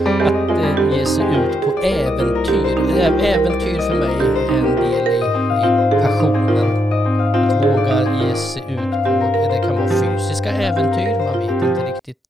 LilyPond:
<<
  \new Staff \with { instrumentName = "Harp" } { \time 3/4 \key c \minor \tempo 4 = 105 <g' aes' c'' d'' ees'' f''>8 ees''8 aes'8 c''8 g'8 c''8 | d''8 ees''8 bes'8 c''8 g'8 c''8 | d''8 ees''8 bes'8 c''8 g'8 c''8 | ees''8 f''8 c''8 d''8 aes'8 d''8 |
ees''8 f''8 c''8 d''8 aes'8 d''8~ | d''8 f''8 bes'8 c''8 g'8 c''8~ | c''8 f''8 bes'8 c''8 g'8 c''8 | }
  \new Staff \with { instrumentName = "Marimba" } { \time 3/4 \key c \minor r16 g'16 r16 f'16 r16 g'16 r16 ees'16 r16 f'16 r16 aes'16 | r8. f'16 r16 g'16 r16 ees'16 r16 f'16 r16 bes'16 | r8. f'16 r16 g'16 r16 ees'16 r16 f'16 r16 bes'16 | r8. f'16 r16 aes'16 r16 ees'16 r16 f'16 r8 |
r8. f'16 r16 aes'16 r16 ees'16 r16 f'16 r8 | r8. g'16 r16 bes'16 r16 f'16 r16 g'16 r8 | r8. g'16 r16 bes'16 r16 f'16 r16 g'16 r8 | }
  \new Staff \with { instrumentName = "Grand piano" } { \clef bass \time 3/4 \key c \minor g16 aes16 r16 aes16 g16 d16 r16 c16 aes16 ees16 r8 | r16 bes16 r16 bes16 r16 d16 r16 c16 bes16 ees16 r8 | r16 bes16 r16 bes16 r16 d16 r16 c16 bes16 ees16 r8 | r16 c'16 r16 c'16 r16 d16 r8 c'16 ees16 r8 |
r16 c'16 r16 c'16 r16 d16 r8 c'16 ees16 r8 | r16 c'16 r16 c'16 r4 c'16 f16 r8 | r16 c'16 r16 c'16 r4 c'16 f16 r8 | }
  \new Staff \with { instrumentName = "Bass clarinet" } { \clef bass \time 3/4 \key c \minor f,2. | c,2.~ | c,2. | aes,2.~ |
aes,2. | g,2.~ | g,2. | }
>>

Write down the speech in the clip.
att eh, ge sig ut på äventyr. Ä- Äventyr för mig är en del i, i passionen. Att våga ge sig ut på, det kan vara fysiska äventyr, man vet inte riktigt